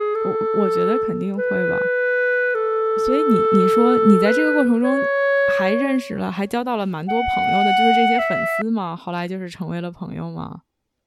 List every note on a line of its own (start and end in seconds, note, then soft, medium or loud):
0.00 0.17 G#4 soft
0.15 1.21 A4 medium
1.38 2.56 B4 medium
2.55 4.27 A4 medium
4.26 4.65 B4 medium
4.84 5.96 C#5 medium
7.09 8.21 F#5 medium
8.19 8.62 E5 medium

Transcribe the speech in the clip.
我我觉得肯定会吧。所以你你说你在这个过程中还认识了，还交到了蛮多朋友的，就是这些粉丝嘛，后来就是成为了朋友嘛。